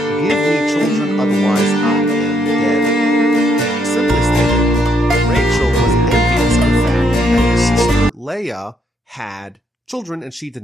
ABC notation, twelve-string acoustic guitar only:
X:1
M:4/4
L:1/16
Q:"Swing 16ths" 1/4=118
K:Bb
V:1 name="Twelve-string acoustic guitar"
[G,,D,G,B,DA]3 [G,B,DA]3 [G,B,DA]4 [G,B,DA]2 [G,,D,G,B,DA]4 | [G,B,DA]3 [G,B,DA]3 [G,B,DA]4 [G,B,DA]2 [G,,D,G,B,DA]4 | [F,B,DB]2 [B,,D,F,B,DB]3 [F,B,DB]3 [B,,D,F,B,DB]2 [F,B,DB]3 [B,,D,F,B,DB]3 | [F,B,DB]2 [B,,D,F,B,DB]3 [F,B,DB]3 [B,,D,F,B,DB]2 [F,B,DB]3 [B,,D,F,B,DB] [G,,D,G,B,DA]2 |]